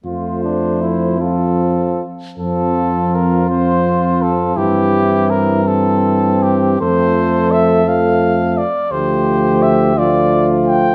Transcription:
X:1
M:6/8
L:1/8
Q:3/8=56
K:F
V:1 name="Cornet"
c3 A2 z | A2 B c2 A | G2 B A2 G | c2 e f2 d |
c2 e d2 g |]
V:2 name="Flugelhorn"
F D E F2 z | F6 | E3 C3 | A4- A z |
G3 F3 |]
V:3 name="Euphonium"
A,3 C2 z | C3 C3 | C6 | A,3 A,2 z |
A,3 A,3 |]
V:4 name="Euphonium" clef=bass
F,3 F,2 z | F,3 F,3 | E,6 | F,3 F,2 z |
F,3 F,3 |]
V:5 name="Tuba" clef=bass
F,,4- F,, z | F,,6 | G,,6 | F,,4- F,, z |
D,,6 |]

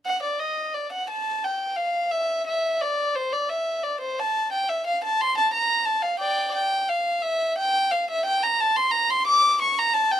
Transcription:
X:1
M:6/8
L:1/16
Q:3/8=59
K:Dm
V:1 name="Violin"
^f d _e2 d f a2 g2 =f2 | e2 e2 d2 c d e2 d c | a2 g e f a c' a b2 a f | [dg]2 g2 f2 e2 g2 f e |
g b a c' b c' d'2 ^c' b a g |]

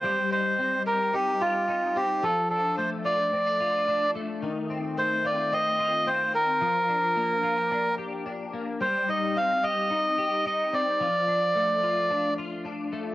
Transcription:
X:1
M:4/4
L:1/16
Q:1/4=109
K:Cdor
V:1 name="Melodica"
c2 c4 B2 G2 F4 G2 | A2 A2 c2 d8 z2 | z4 c2 d2 e4 c2 B2- | B8- B2 z6 |
c2 e2 f2 e6 e2 d2- | d8- d2 z6 |]
V:2 name="Clean electric guitar"
G,2 E2 C2 G2 E2 G2 E2 C2 | F,2 D2 A,2 F2 C D F2 D2 A,2 | E,2 C2 A,2 F2 C2 F2 C4 | F,2 D2 B,2 F G D2 G2 D2 B,2 |
G,2 E2 C2 G2 E2 G2 E2 C2 | F,2 D2 A,2 F2 D2 F2 D2 A,2 |]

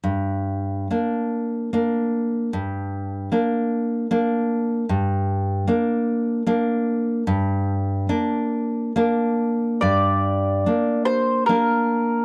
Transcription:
X:1
M:3/4
L:1/8
Q:1/4=74
K:Gm
V:1 name="Mandolin"
z6 | z6 | z6 | z6 |
d3 c B2 |]
V:2 name="Nylon-string guitar"
G,,2 [B,D]2 [B,D]2 | G,,2 [B,D]2 [B,D]2 | G,,2 [B,D]2 [B,D]2 | G,,2 [B,D]2 [B,D]2 |
G,,2 [B,D]2 [B,D]2 |]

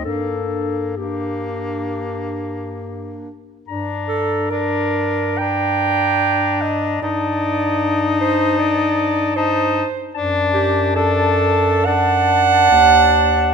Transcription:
X:1
M:4/4
L:1/8
Q:1/4=72
K:Gm
V:1 name="Clarinet"
A2 G4- G z | b2 b2 b4 | a6 a z | a2 a2 a4 |]
V:2 name="Clarinet"
D2 D4- D z | z A B2 g3 e | d3 c d2 c2 | z G A2 ^f4 |]
V:3 name="Tenor saxophone"
B,2 B,4- B, z | D2 D2 D4 | E6 E z | D2 D2 D4 |]
V:4 name="Bass clarinet" clef=bass
G,,6- G,, z | G,,8 | G,,6- G,, z | ^F,,6 E,,2 |]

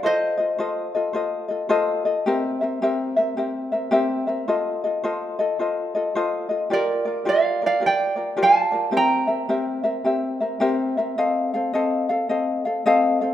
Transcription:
X:1
M:4/4
L:1/8
Q:"Swing" 1/4=108
K:Fmix
V:1 name="Ukulele"
[ce]6 z2 | z8 | z8 | [Bd]2 [df] [df] [dg]2 [fa]2 |
[gb]6 z2 | z8 |]
V:2 name="Ukulele"
[FAce] [FAe] [FAce] [FAe] [FAce] [FAe] [FAce] [FAe] | [CGB=e] [CBe] [CGBe] [CBe] [CGBe] [CBe] [CGBe] [CBe] | [FAce] [FAe] [FAce] [FAe] [FAce] [FAe] [FAce] [FAe] | [FGBd] [FBd] [FGBd] [FBd] [FGBd] [FBd] [FGBd] [FBd] |
[CGB=e] [CBe] [CGBe] [CBe] [CGBe] [CBe] [CGBe] [CBe] | [CAef] [CAf] [CAef] [CAf] [CAef] [CAf] [CAef] [CAf] |]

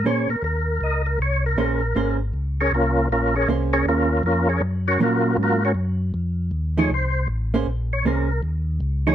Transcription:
X:1
M:4/4
L:1/8
Q:"Swing" 1/4=158
K:Bbm
V:1 name="Tonewheel organ"
d B B2 e B d B | B3 z2 [DABd] [B,DFB]2 | [B,DFB] [DABd] z [DABd] [B,DFB]2 [B,DFB] [DABd] | z [DGBd] [B,FGB]2 [B,FGB] [DGBd] z2 |
z3 d c2 z2 | z d B2 z3 d |]
V:2 name="Hollow-body jazz guitar"
[B,DAc] z6 z | [B,DAc] z [B,DAc] z4 z | z2 [B,DAc]3 z3 | z2 [G,B,D]3 z3 |
z3 [F,=A,E^G] z3 [B,DGc] | z2 [B,DAc] z4 [F,=A,E_A] |]
V:3 name="Tonewheel organ" clef=bass
B,, B,, E,,2 D,,2 C,,2 | B,,,2 A,,,2 D,,2 C,,2 | B,,,2 C,,2 E,,2 F,,2 | G,,2 B,,2 A,,2 G,,2 |
F,,2 E,,2 C,,2 =A,,,2 | B,,,2 C,,2 E,,2 D,,2 |]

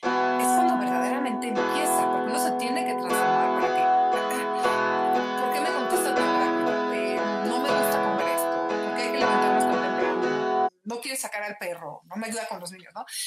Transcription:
X:1
M:3/4
L:1/8
Q:"Swing" 1/4=118
K:E
V:1 name="Twelve-string acoustic guitar" clef=bass
[E,,B,,E,G,B,F]6 | [E,,B,,E,G,B,F]6 | [E,,B,,E,G,B,F]2 [E,G,B,F]2 [E,G,B,F]2 | [E,,B,,E,G,B,F]2 [E,G,B,F]2 [E,G,B,F] [E,G,B,F] |
[C,E,G,B,E]2 [E,G,B,E]2 [E,G,B,E] [G,B,E] | [C,E,G,B,E]2 [E,G,B,E]2 [E,G,B,E]2 | [E,,B,,E,G,B,F]2 [E,G,B,F] [E,G,B,F] [E,G,B,F]2 |]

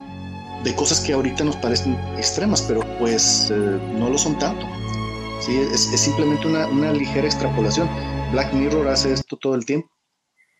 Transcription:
X:1
M:3/4
L:1/8
Q:1/4=78
K:F#m
V:1 name="Violin section"
a2 g4 | f4 a2 | c'2 b4 | a4 e z |]
V:2 name="Violin section"
z [FA]2 [FA]2 [FA] | [Fc] [Fc]2 [Fc]2 [Fc] | z [Ec]2 [Ec]2 [Ec] | [Ec] [Ec]2 [Ec]2 [Ec] |]
V:3 name="Viola section"
z [F,C]2 [F,C]2 [F,C] | [F,C] [F,C]2 [F,C]2 [F,C] | z [A,C]2 [A,C]2 [A,C] | [A,C] [A,C]2 [A,C]2 [A,C] |]
V:4 name="Cello section" clef=bass
F,,2 F,,2 F,,2 | A,,2 A,,2 A,,2 | A,,2 A,,2 A,,2 | C,2 C,2 C,2 |]
V:5 name="Double bass section" clef=bass
F,,,2 F,,,2 F,,,2 | A,,,2 A,,,2 A,,,2 | A,,,2 A,,,2 A,,,2 | C,,2 C,,2 C,,2 |]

